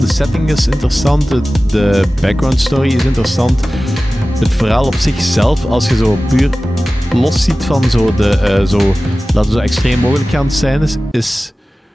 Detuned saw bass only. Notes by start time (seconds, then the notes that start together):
0.00 F2
0.34 G#1
0.58 C#2
0.83 C#2
1.31 C#2
1.69 G#1
1.79 G#1
1.94 F2
2.28 G#1
2.52 F2
2.76 F2
3.24 F2
3.63 D#2
3.73 C2
3.87 G#2
4.21 C2
4.45 F2
4.70 F2
5.18 F2
5.57 D#2
5.66 C2
5.81 G#2
6.15 C2
6.39 F2
6.63 F2
7.12 F2
7.50 D#2
7.60 C2
7.74 G#2
8.08 C2
8.33 F2
8.57 F2
9.05 F2
9.44 C2
9.68 D#2
10.02 F2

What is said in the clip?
De setting is interessant. De, de background story is interessant. Het verhaal op zichzelf, als je zo puur los ziet van zo de, eh, zo, laten we zo extreem mogelijk gaan scènes, is